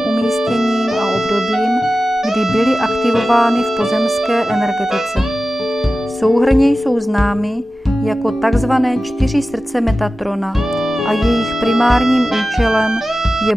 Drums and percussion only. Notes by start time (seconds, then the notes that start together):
5.17 kick
5.84 kick
6.51 kick
7.18 kick
7.85 kick
8.53 kick
9.20 kick
9.88 kick
10.55 kick
11.22 kick
11.90 kick
12.58 kick
13.25 kick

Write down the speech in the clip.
umístěním a obdobím, kdy byly aktivovány v pozemské energetice. Souhrně jsou známy jako takzvané čtyři srdce Metatrona a jejich primárním účelem je